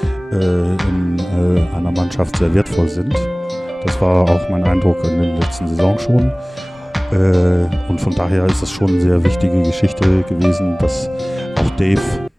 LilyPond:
<<
  \new Staff \with { instrumentName = "Clean electric guitar" } { \time 4/4 \key f \lydian \tempo 4 = 78 r8 d''16 r8. c''16 r16 d''8 c''16 r8. a'16 r16 | c''8 r16 d''16 r8 e''8 d''16 r8 c''16 d''16 r16 c''16 r16 | r8 d''16 r8. c''16 r16 d''8 c''16 r8. a'16 r16 | c''8 r16 d''16 r8 e''8 d''16 r8 c''16 d''16 r16 c''16 r16 | }
  \new Staff \with { instrumentName = "Electric slide guitar" } { \time 4/4 \key f \lydian g'2.~ g'8 r8 | c''4. d''8 c''4 r8 d''8~ | d''2.~ d''8 r8 | c''4. d''8 c''4 r8 g'8 | }
  \new Staff \with { instrumentName = "Steel-string acoustic guitar" } { \time 4/4 \key f \lydian c8 c'8 d'8 g'8 c'8 d'8 c'8 d'8 | f8 c'8 f'8 g'8 c'8 f'8 c'8 f'8 | c8 c'8 d'8 g'8 c'8 d'8 c'8 d'8 | f8 c'8 f'8 g'8 c'8 f'8 c'8 f'8 | }
  \new Staff \with { instrumentName = "Ambient pad" } { \clef bass \time 4/4 \key f \lydian r1 | r1 | r1 | <f, c g>1 | }
  \new DrumStaff \with { instrumentName = "Drums" } \drummode { \time 4/4 bd8 tamb8 <hc bd>8 tamb8 bd8 tamb8 <hc bd>8 tamb8 | bd8 tamb8 <hc bd>8 tamb8 bd8 tamb8 <hc bd>8 tamb8 | bd8 tamb8 <hc bd>8 tamb8 bd8 tamb8 <hc bd>8 tamb8 | bd8 tamb8 <hc bd>8 tamb8 bd8 tamb8 <hc bd>8 tamb8 | }
>>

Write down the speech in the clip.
äh, in äh, einer Mannschaft sehr wertvoll sind. Das war auch mein Eindruck in den letzten Saison schon. Äh, und von daher ist das schon eine sehr wichtige Geschichte gewesen, dass auch Dave,